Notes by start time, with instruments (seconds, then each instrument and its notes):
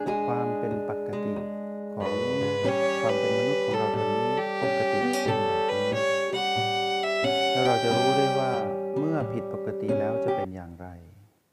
0.06 steel-string acoustic guitar E2 G#3 D4 G#4
0.71 steel-string acoustic guitar E2
1.13 steel-string acoustic guitar G#3
1.36 steel-string acoustic guitar E2
2.00 steel-string acoustic guitar F#2, fiddle B4
2.41 steel-string acoustic guitar G#2
2.63 steel-string acoustic guitar A2 G3 C#4 G4
2.68 fiddle C#5
3.09 fiddle B4
3.29 steel-string acoustic guitar A2
3.71 steel-string acoustic guitar G3, fiddle A4
3.94 steel-string acoustic guitar A2, fiddle A4
4.37 fiddle G4
4.62 steel-string acoustic guitar A2 C#4
5.02 steel-string acoustic guitar B3
5.13 steel-string acoustic guitar C#4
5.26 steel-string acoustic guitar A2 G3 C#4 G4, fiddle A4
5.69 fiddle B4
5.92 steel-string acoustic guitar A2, fiddle C#5
6.32 steel-string acoustic guitar G3, fiddle F#5
6.56 steel-string acoustic guitar A2
7.03 fiddle E5
7.22 steel-string acoustic guitar A2 C#4, fiddle F#5
7.65 steel-string acoustic guitar G4, fiddle G5
7.90 steel-string acoustic guitar A2 G3 C#4 G4
8.54 steel-string acoustic guitar A2
8.96 steel-string acoustic guitar G3
9.20 steel-string acoustic guitar A2
9.88 steel-string acoustic guitar A2 C#4
10.28 steel-string acoustic guitar G4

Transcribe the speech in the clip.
ความเป็นปกติของความเป็นมนุษย์ของเราตอนนี้ปกติเป็นแบบนี้แล้วเราจะรู้ได้ว่าเมื่อผิดปกติแล้วจะเป็นอย่างไร